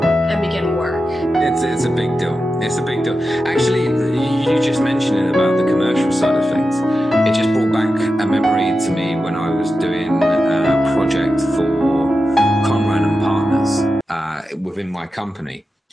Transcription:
\new Staff \with { instrumentName = "Grand piano" } { \time 4/4 \key cis \minor \tempo 4 = 68 << { e''4. fis''2 r8 | a'4 b'4 cis''4 dis''4 | e''4. fis''2 dis''8 | e''2 gis''2 | } \\ { \tuplet 3/2 { e,8 gis'8 fis'8 gis'8 e'8 gis'8 b,8 gis'8 fis'8 gis'8 e'8 gis'8 } | \tuplet 3/2 { b,8 dis'8 cis'8 dis'8 cis'8 dis'8 fis8 dis'8 cis'8 dis'8 cis'8 dis'8 } | \tuplet 3/2 { a,8 e'8 dis'8 e'8 cis'8 e'8 e8 e'8 dis'8 e'8 cis'8 e'8 } | \tuplet 3/2 { cis,8 e'8 dis'8 e'8 cis'8 e'8 gis,8 e'8 dis'8 e'8 cis'8 e'8 } | } >> }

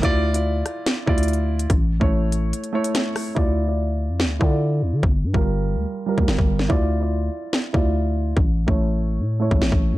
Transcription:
<<
  \new Staff \with { instrumentName = "Grand piano" } { \time 4/4 \key d \minor \tempo 4 = 144 <e' f' d''>8. <e' f' d''>4. r16 <e' f' d''>4. | r8. <a e' cis''>4. r16 <a e' cis''>4~ <a e' cis''>16 r16 | <e' f' d''>8. <e' f' d''>4. r16 <e' f' d''>4. | r8. <g f' bes'>4. r16 <g f' bes'>4~ <g f' bes'>16 r16 |
<e' f' d''>8. <e' f' d''>4. r16 <e' f' d''>4. | r8. <a e' cis''>4. r16 <a e' cis''>4~ <a e' cis''>16 r16 | }
  \new Staff \with { instrumentName = "808-style bass" } { \clef bass \time 4/4 \key d \minor d,4. r4 d,4. | a,,8. a,,4~ a,,16 r2 | d,4.~ d,16 f,16. d,16. d4 e,16 d16 | g,,8 g,16 g,,4 d,16 r8. d,16 g,,16 g,,8. |
d,4. r4 d,4. | a,,8. a,,4~ a,,16 a,8. a,,16 a,,16 a,,8 a,16 | }
  \new DrumStaff \with { instrumentName = "Drums" } \drummode { \time 4/4 <hh bd>8. hh16 r8 <hh ss>8 <hh sn>8 bd16 hh32 hh32 hh32 hh8 r32 hh16 | <hh bd>8. bd16 r8 hh8 hh16 hh8 hh16 <hh sn>8 <hho ss>8 | bd4 r4 sn8 bd8 r4 | bd8. bd16 r4 r8. bd16 sn16 bd8 sn16 |
bd4 r4 sn8 bd8 r4 | bd8. bd16 r4 r8. bd16 sn16 bd8. | }
>>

